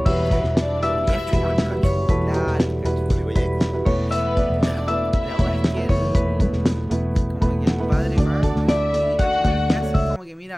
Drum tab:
CC |x---------------|--------------x-|----------------|----------------|
HH |--x-x-x-x-x-x-o-|x-x-x-x-x-x-x---|x-x-x-x-x-x-x-o-|x-x-x-x-x-x-x-o-|
SD |---oo-------o---|---oo-------o---|----o-------o---|---oo-------o---|
BD |o-o-----o-o---o-|o-------o-o---o-|--o-----o-o---o-|o-o-----o-o---o-|

CC |----------------|
HH |x-x-x-x-x-x-x-o-|
SD |---oo-------o---|
BD |o-o-----o-o---o-|